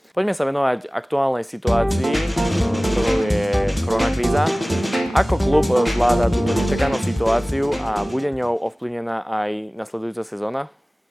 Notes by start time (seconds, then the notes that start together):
1.67 G1 G3, kick, closed hi-hat, shaker
1.80 G4
1.90 F2 G3, closed hi-hat, ride, high conga, low conga, shaker
2.04 A#3 F4 A4, closed hi-hat, shaker
2.13 G1, snare, clap, closed hi-hat, shaker
2.27 snare, shaker
2.36 G1 F3 A#3 F4 A#4, snare, closed hi-hat, ride, shaker
2.44 snare, closed hi-hat
2.50 G2, snare, closed hi-hat, high conga, low conga, shaker
2.55 snare, closed hi-hat
2.60 A#3, kick, closed hi-hat, shaker
2.73 snare, low conga
2.84 G1 G3 A#3 F4 A4, snare, closed hi-hat, ride, shaker
2.90 snare, closed hi-hat
2.97 G3, snare, closed hi-hat, shaker
3.02 snare, closed hi-hat
3.07 G1 C4, snare, clap, closed hi-hat, shaker
3.20 closed hi-hat, high conga
3.30 G2 F3, kick, closed hi-hat, ride, shaker
3.43 shaker
3.53 G1 G4, kick, closed hi-hat, shaker
3.67 snare
3.77 F2, closed hi-hat, ride, high conga, low conga, shaker
3.90 G1 A#3 F4 A4, closed hi-hat, shaker
3.99 G1 C4, snare, clap, closed hi-hat, shaker
4.13 closed hi-hat, shaker
4.23 G1 F3 A#3 F4 G4, closed hi-hat, ride, shaker
4.37 G2, high conga, low conga, shaker
4.46 G4, snare, closed hi-hat, shaker
4.61 snare, closed hi-hat
4.70 F2 G3 A#3 F4 A4, snare, closed hi-hat, ride, shaker
4.83 snare, closed hi-hat, shaker
4.93 A#3 C4 F4 A4, clap, shaker
5.06 high conga
5.16 kick, closed hi-hat, ride, shaker
5.30 kick, shaker
5.40 G1 G3 A#3 F4 A4, kick, closed hi-hat, shaker
5.53 G4
5.62 F2 G3, closed hi-hat, ride, high conga, low conga, shaker
5.76 A#3 F4 A4, closed hi-hat, shaker
5.86 G1, snare, clap, closed hi-hat, shaker
6.00 snare, shaker
6.09 G1 F3 A#3 F4 A#4, closed hi-hat, ride, shaker
6.23 G2, kick, high conga, low conga, shaker
6.33 A#3, kick, closed hi-hat, shaker
6.46 snare, low conga
6.56 G1 G3 A#3 F4 A4, snare, open hi-hat, ride, shaker
6.69 G3, shaker
6.79 G1 C4, kick, clap, closed hi-hat, shaker
6.92 snare, open hi-hat, high conga
7.03 G2 F3, ride, shaker
7.16 kick, closed hi-hat, shaker
7.26 G1 G4, snare, open hi-hat, shaker
7.39 shaker
7.49 F2, kick, closed hi-hat, ride, high conga, low conga, shaker
7.62 G1 A#3 F4 A4, closed hi-hat, shaker
7.72 G1 C4, snare, clap, closed hi-hat, shaker
7.86 closed hi-hat, shaker
7.96 G1 F3 A#3 F4 G4, snare, closed hi-hat, ride, shaker
8.09 G2, snare, high conga, low conga, shaker
8.19 G4, closed hi-hat, shaker
8.32 kick, shaker
8.42 F2 G3 A#3 F4 A4, snare, closed hi-hat, ride, shaker
8.55 snare, closed hi-hat, shaker
8.65 A#3 C4 F4 A4, snare, clap, closed hi-hat, shaker
8.79 high conga
8.88 A#1, kick, closed hi-hat, ride, shaker
9.02 kick, shaker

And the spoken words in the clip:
Poďme sa venovať aktuálnej situácii, eh, ktorou je koronakríza. Ako klub zvláda túto nečakanú situáciu a bude ňou ovplyvnená aj nasledujúca sezóna?